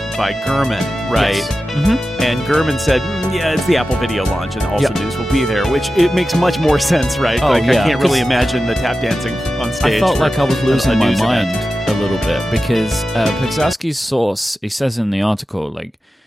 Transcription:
Already playing: fingered electric bass A1, grand piano A2 A3 C#4 E4 A4, string section E3 A3, lead electric guitar C#5
0.12 lead electric guitar E5, closed hi-hat
0.46 fingered electric bass A1, grand piano A3 C#4 E4 A4, closed hi-hat
0.64 closed hi-hat
0.79 fingered electric bass A1, grand piano A3 C#4 E4 A4, snare, closed hi-hat
0.98 closed hi-hat
1.15 fingered electric bass A1, grand piano C#3 A3 E4 A4, lead electric guitar D5, kick, closed hi-hat
1.34 closed hi-hat
1.49 fingered electric bass A1, grand piano A3 C#4 E4 A4, lead electric guitar C#5, kick, closed hi-hat
1.69 lead electric guitar B4
1.84 fingered electric bass A1, grand piano A3 C#4 E4 A4, kick, closed hi-hat
2.03 closed hi-hat
2.19 fingered electric bass A1, grand piano A3 C#4 E4 A4, lead electric guitar B4, snare, closed hi-hat
2.37 lead electric guitar A4, closed hi-hat
2.54 fingered electric bass E1, grand piano A3 C#4 E4 A4, lead electric guitar C#5, closed hi-hat
2.70 closed hi-hat
2.88 fingered electric bass F#1, string section F#3 A4, grand piano A3 C#4 F#4 A4, kick, closed hi-hat
3.23 fingered electric bass F#1, grand piano A3 C#4 F#4 A4, closed hi-hat
3.40 closed hi-hat
3.57 fingered electric bass F#1, grand piano A3 C#4 F#4 A4, snare, closed hi-hat
3.91 fingered electric bass F#1, grand piano A3 C#4 F#4 A4, kick, closed hi-hat
4.09 closed hi-hat
4.25 fingered electric bass F#1, grand piano A3 C#4 F#4 A4, kick, closed hi-hat
4.60 fingered electric bass F#1, grand piano A3 C#4 F#4 A4, kick, closed hi-hat
4.78 closed hi-hat
4.95 fingered electric bass F#1, grand piano A3 C#4 F#4 A4, lead electric guitar A4, snare, closed hi-hat
5.13 closed hi-hat
5.30 fingered electric bass B1, grand piano A3 C#4 F#4 A4, kick, open hi-hat
5.47 closed hi-hat
5.64 fingered electric bass C#2, grand piano C#3 B3 C#4 E4 G#4, string section C#3 B3 E4, lead electric guitar B4, kick, closed hi-hat
5.98 fingered electric bass C#2, grand piano B3 C#4 E4 G#4, closed hi-hat
6.17 closed hi-hat
6.33 fingered electric bass C#2, grand piano B3 C#4 E4 G#4, snare, closed hi-hat
6.51 closed hi-hat
6.63 grand piano B3 C#4 E4 G#4, lead electric guitar D5
6.68 fingered electric bass C#2, lead electric guitar C#5, kick, closed hi-hat
6.86 closed hi-hat
7.02 fingered electric bass C#2, grand piano B3 C#4 E4 B4, kick, closed hi-hat
7.37 fingered electric bass C#2, grand piano B3 C#4 E4 G#4, lead electric guitar E5, kick, closed hi-hat
7.55 closed hi-hat
7.72 fingered electric bass C#2, grand piano B3 C#4 E4 G#4, snare, closed hi-hat
8.07 fingered electric bass A1, grand piano B3 C#4 E4 G#4, lead electric guitar F#5, closed hi-hat
8.24 closed hi-hat
8.41 fingered electric bass B1, grand piano B2 B3 C#4 D4 F#4, string section D3, lead electric guitar E5, kick, closed hi-hat
8.76 fingered electric bass B1, grand piano B3 C#4 D4 F#4, kick, closed hi-hat
8.94 closed hi-hat
9.10 fingered electric bass B1, grand piano B3 D4 F#4, lead electric guitar D5, snare, closed hi-hat
9.28 closed hi-hat
9.45 fingered electric bass B1, grand piano B3 D4 F#4, kick, closed hi-hat
9.64 closed hi-hat
9.80 fingered electric bass B1, grand piano B3 D4 E4, kick, closed hi-hat
9.98 closed hi-hat
10.15 fingered electric bass B1, grand piano B3 D4 F#4, kick, closed hi-hat
10.32 closed hi-hat
10.49 fingered electric bass B1, grand piano B3 C#4 D4 F#4, lead electric guitar C#5, snare, closed hi-hat
10.67 closed hi-hat
10.84 fingered electric bass A1, grand piano A2 A3 C#4 E4 A4, string section E3 A3, kick, closed hi-hat
11.01 closed hi-hat
11.19 lead electric guitar E5, closed hi-hat
11.53 fingered electric bass A1, grand piano A3 C#4 E4 F#4, closed hi-hat
11.71 closed hi-hat
11.87 fingered electric bass A1, grand piano A3 C#4 E4 A4, snare, closed hi-hat
11.94 lead electric guitar D5
12.21 fingered electric bass A1, grand piano C#3 A3 E4 A4, lead electric guitar D5, kick, closed hi-hat
12.40 closed hi-hat
12.56 fingered electric bass A1, grand piano A3 C#4 E4 A4, lead electric guitar C#5, kick, closed hi-hat
12.75 lead electric guitar B4
12.91 fingered electric bass A1, grand piano A3 C#4 E4 A4, kick, closed hi-hat
13.08 closed hi-hat
13.25 fingered electric bass A1, grand piano A3 C#4 E4 A4, lead electric guitar B4, snare, closed hi-hat
13.43 lead electric guitar A4, closed hi-hat
13.60 fingered electric bass E1, grand piano A3 C#4 E4 F#4, lead electric guitar C#5, closed hi-hat

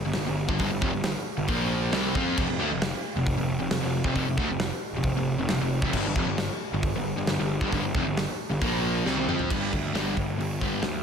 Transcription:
0.05 picked electric bass G1, overdriven electric guitar G2 D3
0.13 picked electric bass G1, overdriven electric guitar G2 D3, snare, open hi-hat
0.27 picked electric bass G1, overdriven electric guitar G2 D3
0.48 picked electric bass G1, overdriven electric guitar G2 D3, kick
0.59 picked electric bass G1, overdriven electric guitar G2 D3, kick, open hi-hat
0.71 picked electric bass G1, overdriven electric guitar G2 D3
0.81 picked electric bass F1, overdriven electric guitar F2 C3, kick
0.93 picked electric bass G1, overdriven electric guitar G2 D3
1.04 snare, open hi-hat
1.37 picked electric bass G1, overdriven electric guitar G2 D3
1.48 picked electric bass A#1, overdriven electric guitar A#2 F3 A#3, kick, open hi-hat
1.92 picked electric bass C2, overdriven electric guitar C3 G3 C4, snare, open hi-hat
2.15 picked electric bass F2, overdriven electric guitar F3 C4 F4, kick
2.38 picked electric bass F1, overdriven electric guitar F2 C3, kick, crash
2.49 picked electric bass F1, overdriven electric guitar F2 C3
2.60 picked electric bass D2, overdriven electric guitar D3 A3
2.72 picked electric bass F1, overdriven electric guitar F2 C3
2.82 snare, open hi-hat
3.16 picked electric bass F1, overdriven electric guitar F2 C3
3.26 kick, open hi-hat
3.38 picked electric bass F1, overdriven electric guitar F2 C3
3.59 picked electric bass F1, overdriven electric guitar F2 C3
3.71 picked electric bass F1, overdriven electric guitar F2 C3, snare, open hi-hat
3.83 picked electric bass F1, overdriven electric guitar F2 C3
4.04 picked electric bass F1, overdriven electric guitar F2 C3, kick
4.15 picked electric bass F1, overdriven electric guitar F2 C3, kick, open hi-hat
4.25 picked electric bass F1, overdriven electric guitar F2 C3
4.37 picked electric bass D2, overdriven electric guitar D3 A3, kick
4.49 picked electric bass F1, overdriven electric guitar F2 C3
4.60 snare, open hi-hat
4.93 picked electric bass F1, overdriven electric guitar F2
4.97 overdriven electric guitar C3
5.03 kick, open hi-hat
5.15 picked electric bass F1, overdriven electric guitar F2 C3
5.38 picked electric bass F1, overdriven electric guitar F2 C3
5.49 picked electric bass F1, overdriven electric guitar F2 C3, snare, open hi-hat
5.60 picked electric bass F1, overdriven electric guitar F2 C3
5.82 picked electric bass F1, overdriven electric guitar F2 C3, kick
5.93 picked electric bass G1, overdriven electric guitar G2 D3, kick, crash
6.04 picked electric bass G1, overdriven electric guitar G2 D3
6.16 picked electric bass F1, overdriven electric guitar F2 C3, kick
6.26 picked electric bass G1, overdriven electric guitar G2 D3
6.38 snare, open hi-hat
6.72 picked electric bass G1, overdriven electric guitar G2 D3
6.83 kick, open hi-hat
6.95 picked electric bass G1, overdriven electric guitar G2 D3
7.16 picked electric bass G1, overdriven electric guitar G2 D3
7.27 picked electric bass G1, overdriven electric guitar G2 D3, snare, open hi-hat
7.39 picked electric bass G1, overdriven electric guitar G2 D3
7.61 picked electric bass G1, overdriven electric guitar G2 D3, kick
7.72 picked electric bass G1, overdriven electric guitar G2 D3, kick, open hi-hat
7.82 picked electric bass G1, overdriven electric guitar G2 D3
7.95 picked electric bass F1, overdriven electric guitar F2 C3, kick
8.06 picked electric bass G1, overdriven electric guitar G2 D3
8.17 snare, open hi-hat
8.50 picked electric bass G1, overdriven electric guitar G2 D3
8.61 picked electric bass A#1, overdriven electric guitar A#2 F3 A#3, kick, open hi-hat
9.05 picked electric bass C2, overdriven electric guitar C3 G3 C4, snare
9.17 high tom
9.27 picked electric bass F2, overdriven electric guitar F3 C4 F4, mid tom
9.39 floor tom
9.50 picked electric bass G1, overdriven electric guitar G2 D3 G3, kick, crash
9.73 picked electric bass D2, overdriven electric guitar G2 D3, kick, open hi-hat
9.93 picked electric bass G1, overdriven electric guitar G2 D3 G3, snare, open hi-hat
10.17 picked electric bass G1, overdriven electric guitar G2 D3, kick, open hi-hat
10.38 picked electric bass G1, overdriven electric guitar G2 D3, open hi-hat
10.61 picked electric bass G1, overdriven electric guitar G2 D3 G3, kick, open hi-hat
10.83 picked electric bass D2, overdriven electric guitar G2 D3, snare, open hi-hat

